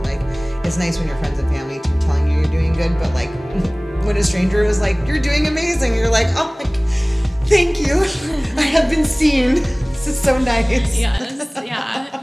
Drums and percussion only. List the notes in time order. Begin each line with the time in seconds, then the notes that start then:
0.04 kick, closed hi-hat
0.21 low conga
0.34 closed hi-hat
0.64 kick, snare, closed hi-hat
1.24 kick, closed hi-hat
1.84 kick, closed hi-hat
2.44 kick, closed hi-hat
2.61 low conga
2.74 closed hi-hat
3.04 kick, snare, closed hi-hat
3.34 low conga
3.64 kick, closed hi-hat
4.24 kick, closed hi-hat
4.84 kick, closed hi-hat
5.01 low conga
5.15 closed hi-hat
5.45 kick, snare, closed hi-hat
6.05 kick, closed hi-hat
6.65 kick, closed hi-hat
7.25 kick, closed hi-hat
7.42 low conga
7.55 closed hi-hat
7.84 kick, snare, closed hi-hat
8.14 low conga
8.44 kick, closed hi-hat
9.04 kick, closed hi-hat
9.34 closed hi-hat
9.64 kick, closed hi-hat
9.81 low conga
9.94 closed hi-hat
10.24 kick, snare, closed hi-hat
10.54 closed hi-hat
10.85 kick, closed hi-hat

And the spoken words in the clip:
Like it's nice when your friends and family are telling you you're doing good, but like when a stranger is like you're doing amazing, you're like oh my, thank you, I have been seen. This is so nice. Yes, yeah.